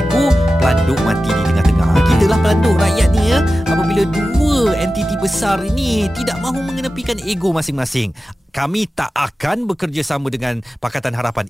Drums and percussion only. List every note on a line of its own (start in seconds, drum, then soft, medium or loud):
0.11 pandeiro medium
0.11 maracas medium
0.30 pandeiro medium
0.30 maracas medium
0.30 surdo medium
0.48 pandeiro soft
0.48 tamborim medium
0.48 maracas soft
0.62 pandeiro medium
0.62 tamborim medium
0.77 pandeiro medium
0.77 maracas medium
0.97 pandeiro medium
0.97 tamborim medium
0.97 maracas medium
0.97 surdo medium
1.15 pandeiro soft
1.15 maracas soft
1.30 pandeiro medium
1.30 maracas medium
1.45 pandeiro medium
1.45 tamborim medium
1.45 maracas medium
1.65 pandeiro medium
1.65 tamborim medium
1.65 maracas medium
1.65 surdo loud
1.83 pandeiro soft
1.83 maracas soft
1.97 pandeiro medium
1.97 tamborim medium
1.97 surdo medium
2.13 pandeiro medium
2.13 tamborim medium
2.13 maracas medium
2.33 pandeiro medium
2.33 maracas medium
2.33 surdo medium
2.50 pandeiro soft
2.50 tamborim medium
2.50 maracas soft
2.65 pandeiro medium
2.65 tamborim medium
2.80 pandeiro medium
2.80 maracas medium
3.00 pandeiro medium
3.00 maracas medium
3.00 surdo medium
3.17 pandeiro soft
3.17 tamborim medium
3.17 maracas soft
3.32 pandeiro medium
3.32 tamborim medium
3.47 pandeiro medium
3.47 maracas medium
3.67 pandeiro medium
3.67 maracas medium
3.67 surdo medium
3.85 pandeiro soft
3.85 maracas soft
3.99 pandeiro medium
4.14 pandeiro medium
4.14 maracas medium
4.34 pandeiro medium
4.34 maracas medium
4.34 surdo medium
4.52 pandeiro soft
4.52 maracas soft
4.66 pandeiro medium
4.66 surdo medium
4.82 pandeiro soft
4.82 maracas medium
5.01 pandeiro medium
5.01 maracas medium
5.01 surdo medium
5.19 pandeiro soft
5.19 maracas soft
5.33 pandeiro medium
5.49 pandeiro medium
5.49 maracas medium
5.68 pandeiro medium
5.68 maracas medium
5.68 surdo medium
5.86 pandeiro soft
5.86 maracas soft
6.01 pandeiro medium
6.16 pandeiro medium
6.16 maracas medium
6.35 pandeiro medium
6.35 maracas medium
6.35 surdo medium
6.54 pandeiro soft
6.54 maracas soft
6.68 pandeiro medium
6.68 maracas medium
6.84 pandeiro medium
6.84 maracas medium
7.03 pandeiro medium
7.03 maracas medium
7.03 surdo medium
7.21 pandeiro soft
7.21 maracas soft
7.36 pandeiro medium
7.36 maracas medium
7.36 surdo medium
7.51 pandeiro soft
7.51 maracas medium
7.71 pandeiro medium
7.71 maracas medium
7.71 surdo medium
7.89 pandeiro soft
7.89 maracas soft
8.03 pandeiro medium
8.03 maracas medium
8.19 pandeiro medium
8.19 maracas medium
8.39 pandeiro medium
8.39 maracas medium
8.39 surdo medium
8.57 pandeiro soft
8.57 maracas soft
8.71 pandeiro medium
8.71 maracas medium
8.86 pandeiro soft
8.86 maracas medium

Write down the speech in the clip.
ekor, pelanduk mati di tengah-tengah. Mm-mm. Kitalah pelanduk rakyat ni ya. Apabila dua entiti besar ini tidak mahu mengenepikan ego masing-masing. Kami tak akan bekerjasama dengan Pakatan Harapan.